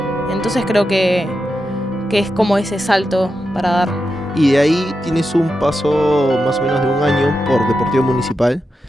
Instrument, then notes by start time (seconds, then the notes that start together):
harp
Already playing: D2 F#3 A3 C4 D4 F#4 A4 B4 C5 D5 E5
0.18 D4
0.39 C2 E4 G4 B4
0.61 G3
0.82 E4
1.05 B3
1.27 G2 E4 G4 C5
1.49 G3
1.70 B3
1.92 E4
2.14 G2
2.37 G3
2.59 E4
2.79 B3
3.00 G2
3.22 G3
3.46 B3
3.67 E4
3.87 G1 G2
4.10 A4
4.29 F#4
4.49 A4
4.70 B3 E5
4.90 A4
5.10 F#4
5.29 A4
5.48 G2 D5
5.71 C5
5.91 E4 E5
6.11 C5
6.30 D4 F#5
6.50 C5
6.68 E4 G5
6.87 C5
7.06 G1 G2 A5
7.26 A4
7.46 F#4 B5
7.64 A4
7.87 D4
8.07 A4
8.27 F#4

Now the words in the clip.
Entonces creo que, que es como ese salto para dar. Y de ahí tienes un paso más o menos de un año por Deportivo Municipal,